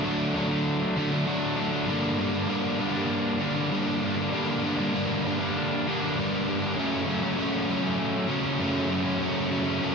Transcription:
0.03 D3 F#3 A3 D4
0.33 D3 F#3 A3 D4
0.49 F#3 A3 D4
0.96 D3 F#3 A3 D4
1.12 F#3 A3 D4
1.27 D3 F#3 A3 D4
1.57 D3 F#3 A3 D4
1.72 F#3 A3 D4
1.87 G2 D3 G3 A#3 D4
2.18 D3 G3 A#3 D4
2.33 G3 A#3 D4
2.48 G2 D3 G3 A#3 D4
2.79 D3 G3 A#3 D4
2.94 G3 A#3 D4
3.39 D3 G3 A#3 D4
3.56 G3 A#3 D4
3.71 G2 D3 G3 A#3 D4
4.02 D3 G3 A#3 D4
4.16 G3 A#3 D4
4.31 G2 D3 G3 A#3 D4
4.62 D3 G3 A#3 D4
4.77 G3 A#3 D4
4.93 G2 D3 G3 A#3 D4
5.25 D3 G3 A#3 D4
5.40 G3 A#3 D4
5.87 D3 G3 A#3 D4
6.01 G3 A#3 D4
6.17 G2 D3 G3 A#3 D4
6.47 D3 G3 A#3 D4
6.62 G3 A#3 D4
6.76 F#2 C#3 F#3 A3 C#4
7.07 C#3 F#3 A3 C#4
7.22 F#3 A3 C#4
7.37 F#2 C#3 F#3 A3 C#4
7.68 C#3 F#3 A3 C#4
7.83 F#3 A3 C#4
8.27 C#3 F#3 A3 C#4
8.43 F#3 A3 C#4
8.59 F#2 C#3 F#3 A3 C#4
8.89 C#3 F#3 A3 C#4
9.04 F#3 A3 C#4
9.20 F#2 C#3 F#3 A3 C#4
9.50 C#3 F#3 A3 C#4
9.64 F#3 A3 C#4
9.81 F#2 C#3 F#3 A3 C#4

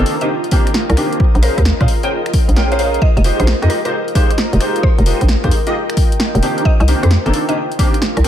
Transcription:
Already playing: F4 A#4 D#5 G5
0.00 D#3 A#3 C4 D4 A4
0.06 open hi-hat
0.21 D#3 A#3 C4 D4 G4 D#5, closed hi-hat
0.44 closed hi-hat
0.51 D#3 A#3 C4 D4 G4, kick, open hi-hat
0.67 finger snap, closed hi-hat
0.74 snare
0.90 C2 A#4, closed hi-hat
0.97 D#3 A#3 C4 D4 G4, finger snap, open hi-hat
1.13 closed hi-hat
1.20 kick
1.35 A#1, closed hi-hat
1.43 C#4 G#4 A#4 C5 F5, open hi-hat
1.58 D#2 A#4, kick, closed hi-hat
1.65 snare
1.81 A#2 C#4 G#4 A#4 C5 F5, finger snap, kick, closed hi-hat
1.88 open hi-hat
2.03 C#4 G#4 A#4 C5 G5, closed hi-hat
2.26 finger snap, closed hi-hat
2.34 kick, open hi-hat
2.49 A#1, closed hi-hat
2.56 C#4 G#4 A#4 C5 G5, snare
2.72 C#4 G#4 A#4 C5 F5, closed hi-hat
2.79 C#4 G#4 A#4 C5 F5, open hi-hat
2.94 closed hi-hat
3.02 D#5, kick
3.17 F1 D#5, closed hi-hat
3.24 G#3 D#4 F4 G4 C5, open hi-hat
3.40 A#1 C5, closed hi-hat
3.47 snare
3.62 F2 G#3 D#4 F4 G4 D#5, finger snap, closed hi-hat
3.70 A#4, open hi-hat
3.79 G5
3.85 G#3 D#4 F4 G4 A#4 C5, closed hi-hat
4.08 closed hi-hat
4.15 G#3 D#4 F4 G4 C5, kick, open hi-hat
4.30 finger snap, closed hi-hat
4.38 snare
4.53 F1, closed hi-hat
4.61 G#3 D#4 F4 G4 C5, finger snap, open hi-hat
4.76 closed hi-hat
4.83 C5, kick
4.98 F1, closed hi-hat
5.06 G#3 D#4 F4 G4 C5, open hi-hat
5.21 A#1, kick, closed hi-hat
5.28 snare
5.44 F2 G#3 D#4 F4 G4 C5, finger snap, kick, closed hi-hat
5.51 open hi-hat
5.67 G#3 D#4 F4 G4 D#5, closed hi-hat
5.90 finger snap, closed hi-hat
5.97 kick, open hi-hat
6.12 closed hi-hat
6.20 snare
6.35 F1, closed hi-hat
6.42 D#3 A#3 C4 D4 F4 G4, open hi-hat
6.58 A#4, closed hi-hat
6.65 D#5, kick
6.80 C2 D#5, closed hi-hat
6.88 D#3 A#3 C4 D4 G4 D#5, open hi-hat
7.03 F2 C5, closed hi-hat
7.11 snare
7.26 G1 D#3 A#3 C4 D4 A4, finger snap, closed hi-hat
7.34 open hi-hat
7.48 D#3 A#3 C4 D4 G4 D#5, closed hi-hat
7.72 closed hi-hat
7.79 D#3 A#3 C4 D4 G4, kick, open hi-hat
7.94 finger snap, closed hi-hat
8.02 snare
8.17 C2 A#4, closed hi-hat

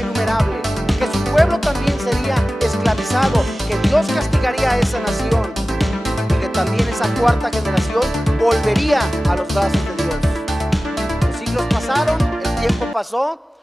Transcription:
Already playing: A3 D4 G4 B4
0.03 G3
0.15 G2 A3 B3 D4 G4 B4, open hi-hat, tambourine
0.27 G1 A3, closed hi-hat, tambourine
0.40 G1 G3 A3 D4 G4 B4, kick, closed hi-hat, tambourine
0.52 B3
0.64 G1 A3 D4 G4 E5, open hi-hat, tambourine
0.76 F1 G3, closed hi-hat, tambourine
0.89 G1 B3, kick, snare, closed hi-hat, tambourine
1.01 A3 D4 G4 B4
1.13 G1 G3 A3 D4 G4 D5, open hi-hat, tambourine
1.26 G1 B3, closed hi-hat, tambourine
1.38 G2 A3 B3 D4 G4 B4, kick, closed hi-hat, tambourine
1.50 A3, closed hi-hat
1.63 G1 G3, snare, open hi-hat, tambourine
1.75 G1 A3 B3 D4 G4 B4, closed hi-hat, tambourine
1.87 G1 G3, kick, snare, closed hi-hat, tambourine
1.99 G3, closed hi-hat
2.12 G1 A3 B3 D4 G4 B4, kick, open hi-hat, tambourine
2.24 G2 A3, closed hi-hat, tambourine
2.36 G2 G3 A3 D4 G4 B4, kick, closed hi-hat, tambourine
2.49 B3, closed hi-hat
2.61 D2 A3 D4 G4 A4 D5, open hi-hat, tambourine
2.73 G2 A3, closed hi-hat, tambourine
2.86 G1 A3, kick, snare, closed hi-hat, tambourine
2.98 A3 D4 G4 D5, snare, closed hi-hat
3.10 G2 B3, open hi-hat, tambourine
3.22 G1 D4, snare, closed hi-hat, tambourine
3.35 A1 A3 C4 E4 G4 C5, kick, closed hi-hat, tambourine, crash
3.47 A3, closed hi-hat
3.59 A1 G3, open hi-hat, tambourine
3.72 A1 A3 C4 E4 G4 C5, closed hi-hat, tambourine
3.84 A1 G3, kick, snare, closed hi-hat, tambourine
3.96 G3
4.08 A2 A3 C4 E4 G4 C5, open hi-hat, tambourine
4.21 A1 A3, closed hi-hat, tambourine
4.33 A1 G3 A3 E4 G4 C5, kick, closed hi-hat, tambourine
4.46 C4
4.58 A1 A3 E4 G4 E5, open hi-hat, tambourine
4.70 G1 G3, closed hi-hat, tambourine
4.82 A1 C4, kick, snare, closed hi-hat, tambourine
4.95 A3 E4 G4 C5
5.07 A1 G3 A3 E4 G4 D5, open hi-hat, tambourine
5.19 A1 C4, closed hi-hat, tambourine
5.31 A2 A3 C4 E4 G4 C5, kick, closed hi-hat, tambourine
5.44 A3, closed hi-hat
5.56 A1 G3, open hi-hat, tambourine
5.68 A1 A3 C4 E4 G4 C5, closed hi-hat, tambourine
5.81 A1 G3, kick, snare, closed hi-hat, tambourine
5.93 G3
6.05 A1 A3 C4 E4 G4 C5, open hi-hat, tambourine
6.17 A2 A3, closed hi-hat, tambourine
6.30 A2 G3 A3 E4 G4 C5, kick, closed hi-hat, tambourine
6.42 C4
6.54 E2 A3 E4 G4 E5, open hi-hat, tambourine
6.67 A2 G3, closed hi-hat, tambourine
6.79 A1 C4, kick, snare, closed hi-hat, tambourine
6.91 A3 E4 G4 C5
7.03 A2 G3 A3 E4 G4 D5, open hi-hat, tambourine
7.16 A1 C4, closed hi-hat, tambourine
7.28 D2 A3 D4 E4 D5, kick, closed hi-hat, tambourine
7.40 D4, closed hi-hat
7.53 D2 A3, open hi-hat, tambourine
7.65 D2 A3 D4 E4 D5, closed hi-hat, tambourine
7.77 D2 A3, kick, snare, closed hi-hat, tambourine
7.90 A3
8.02 D1 A3 D4 E4 D5, open hi-hat, tambourine
8.14 D2 D4, closed hi-hat, tambourine
8.26 D2 A3 D4 E4 D5, kick, closed hi-hat, tambourine
8.39 E4
8.51 D2 A3 D4 E4 G5, open hi-hat, tambourine
8.63 C2 A3, closed hi-hat, tambourine
8.76 D2 E4, kick, snare, closed hi-hat, tambourine
8.88 A3 D4 E4 D5
9.00 D2 A3 D4 E4 E5, open hi-hat, tambourine
9.12 D2 E4, closed hi-hat, tambourine
9.25 D1 A3 D4 E4 D5, kick, closed hi-hat, tambourine
9.37 D4, closed hi-hat
9.49 D2 A3, open hi-hat, tambourine
9.62 D2 A3 D4 E4 D5, closed hi-hat, tambourine
9.74 D2 A3, kick, snare, closed hi-hat
9.86 A3
9.98 D2 A3 D4 E4 D5, open hi-hat, tambourine
10.11 D1 D4, closed hi-hat, tambourine
10.23 D1 A3 D4 E4 D5, kick, closed hi-hat, tambourine
10.35 E4, closed hi-hat
10.48 D2 A3 D4 E4 G5, open hi-hat, tambourine
10.60 D2 A3, closed hi-hat, tambourine
10.72 D1 E4, kick, snare, closed hi-hat, tambourine
10.85 A3 D4 E4 D5
10.97 C2 A3 D4 E4 E5, open hi-hat, tambourine
11.09 D1 E4, closed hi-hat, tambourine
11.21 A#1 A#3 D4 F4 D5, kick, closed hi-hat, tambourine
11.34 D4, closed hi-hat
11.46 A#1 A#3, open hi-hat, tambourine
11.58 A#1 A#3 D4 F4 D5, closed hi-hat, tambourine
11.71 A#1 A#3, kick, snare, closed hi-hat, tambourine
11.83 A#3
11.95 A#2 A#3 D4 F4 D5, open hi-hat, tambourine
12.08 A#1 D4, closed hi-hat, tambourine
12.20 A#1 A#3 D4 F4 D5, kick, closed hi-hat, tambourine
12.32 F4
12.44 A#1 A#3 D4 F4 G5, open hi-hat, tambourine
12.57 F1 A#3, closed hi-hat, tambourine
12.69 A#1 F4, kick, snare, closed hi-hat
12.81 A#3 D4 F4 D5

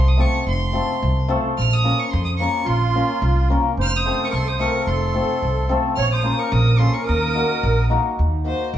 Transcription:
Already playing: C2
0.08 D#6
0.17 A3 C4 F4 A4 C#6
0.47 F1 C6
0.73 A3 C4 F4 A4
1.02 C2
1.28 A3 C4 F4 A4
1.58 A#1 F6
1.73 D#6
1.84 A#3 C#4 F4 A#4
1.99 C#6
2.11 F2 C6
2.25 D#6
2.37 A#3 C#4 F4 C#6
2.42 A#4
2.64 A#1 F4 C6
2.95 A#3 C#4 F4 A#4
3.22 C2
3.50 A#3 C#4 F4 A#4
3.77 F1 C5
3.81 F6
3.94 C5 D#6
4.05 A3 C4 F4 A4
4.22 A#4 C5 C#6 D#6
4.28 A#4 C#6
4.32 C2 A4 C6
4.47 C5 D#6
4.59 A3 C4 F4 A4 A#4 C#6
4.87 F1 A4 C6
5.14 A3 C4 F4 A4
5.42 C2
5.69 A3 C4 F4 A4
5.96 A#1 C#5 F6
6.12 C5 D#6
6.24 A#3 C#4 F4 A#4
6.39 A#4 C#6
6.52 A#1 A#4 D#6
6.78 A#3 C#4 F4 A4 A#4 C6
6.93 A#4 C#6
7.05 D#2 A#4 D#6
7.35 A#3 D#4 F#4 A#4
7.63 A#1
7.90 A#3 D#4 F#4 A#4
8.19 D#2
8.44 A#3 D#4 F#4 A#4 C5
8.74 A#1 A#4

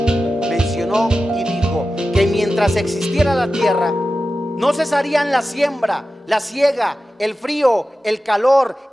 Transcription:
Already playing: A#4 F5
0.07 A#3 C5, shekere
0.25 D5
0.42 A#3 F5, shekere
0.59 D5, shekere
0.78 A#4
0.94 A#3, shekere
1.10 A#4 D#5, shekere
1.30 F5
1.45 F3, shekere
1.62 F3 A#4, shekere
1.98 F4 C5, shekere
2.15 F3 G4, shekere
2.33 A4
2.50 F3 C5, shekere
2.66 A4, shekere
2.85 F4
3.01 F3, shekere
3.19 F4, shekere
3.37 C5
3.54 A#3 A#4, shekere
3.59 A#4 A#5

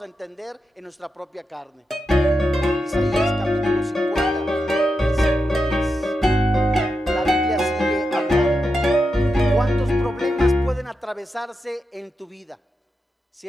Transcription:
1.91 D#5
2.09 C#2 D#4 F4 G#4 C#5
2.40 D#4 F4 C#5
2.53 C5
2.62 D#4 F4 G#4 C#5
2.93 G#1 D#4 F4 C#5
3.12 G#1 D#4 F4 G#4 C#5 F5
3.45 D#4 F4 C#5
3.63 D#4 F4 G#4 C#5
3.95 D#4 F4 C#5
4.15 D#2 D#4 G4 A#4 C#5 G5
4.47 D#4 G4 C#5
4.60 F5
4.68 D#4 G4 A#4 C#5 D#5
4.99 A#1 D#4 G4 C#5
5.18 A#1 D#4 G4 A#4 C#5
5.23 C#5
5.50 D#4 G4 C#5
5.55 D#5
5.70 D#4 G4 A#4 C#5
6.03 D#4 G4 C#5
6.22 G#1 D#4 F#4 G#4 C5 F#5
6.54 D#4 F#4 C5
6.74 D#4 F#4 G#4 C5 D#5
7.06 D#2 D#4 F#4 C5 F5
7.25 D#2 D#4 F#4 G#4 C5 F#5
7.58 D#4 F#4 C5 G#5
7.79 D#4 F#4 G#4 C5
8.11 D#4 F#4 C5 D#5
8.29 C#2 C#4 F4 G#4 A#4 C#5
8.63 C#4 F4 A#4
8.74 F5
8.82 C#4 F4 G#4 A#4 D#5
9.13 G#1 C#4 F4 A#4
9.26 C#5
9.33 G#1 C#4 F4 G#4 A#4
9.39 C#5
9.67 C#4 F4 A#4
9.88 C#4 F4 G#4 A#4
10.19 C#4 F4 A#4
10.38 C#2 C#4 F4 G#4 A#4

